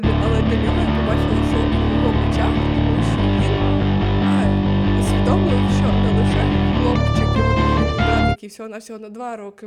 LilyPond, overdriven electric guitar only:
\new Staff \with { instrumentName = "Overdriven electric guitar" } { \clef bass \time 4/4 \key g \mixolydian \tempo 4 = 143 <d, a, d>4 <d, a, d>8 <d, a, d>8 <d, a, d>4 <d, a, d>8 <d, a, d>8 | <d, a, d>4 <d, a, d>8 <d, a, d>8 <d, a, d>4 <d, a, d>8 <g, d g>8 | <g, d g>4 <g, d g>8 <g, d g>8 <g, d g>4 <g, d g>8 <g, d g>8 | <g, d g>4 <g, d g>8 <g, d g>8 <g, d g>4 <g, d g>8 <g, d g>8 |
<d, a, d>8 <d, a,>8 <d, a,>8 <d, a,>8 <d, a, d>8 <d, a,>8 <d, a, d>8 <d, a,>8 | }